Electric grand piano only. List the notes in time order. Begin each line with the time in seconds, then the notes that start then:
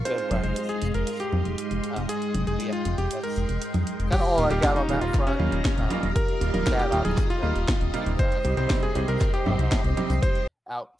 0.05 C5
0.44 C5
0.69 G#4
0.95 A#4
1.20 G4
2.09 G#4
2.47 G#4
2.73 F4
2.98 G4
3.23 A#4
4.12 G4
4.51 G4
4.76 D#4
5.01 F4
5.27 C#4
6.16 A#4
6.54 A#4
6.79 G4
7.05 G#4
7.30 F4
8.19 C5
8.57 C5
8.83 G#4
9.08 A#4
9.34 G4
10.22 C5